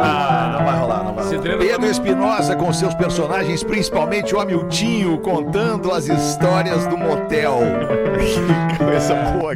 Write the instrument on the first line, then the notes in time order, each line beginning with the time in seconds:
grand piano
0.00 F#3 F#5
0.29 E3 G5
0.59 E3 E5
0.88 F#3
1.18 G3
1.48 A3 C5
1.78 B3
1.93 D5
2.08 C4 E5
2.23 F#5
2.38 D3 F5
2.68 E3
2.84 E5
2.99 F3 D5
3.15 C5
3.30 G3 A#4
3.61 A3
3.77 C5
3.92 A#3 D5
4.07 E5
4.23 A3 C#5
4.38 G3
4.54 F3
4.70 E3
4.86 F3
5.00 G3
5.16 A3
5.32 D3
5.47 E3
5.63 F3
5.79 G3
5.94 A3
6.10 D3 F5
6.40 E3
6.55 E5
6.70 F3 D5
6.86 F5
7.00 G3 E5
7.30 A3
7.45 F5
7.60 A#3 E5
7.74 D5
7.90 A3 C#5
8.05 G3
8.20 A3
8.36 F3
8.49 E3
8.80 D3 D5
8.95 E5
9.10 F5
9.25 G5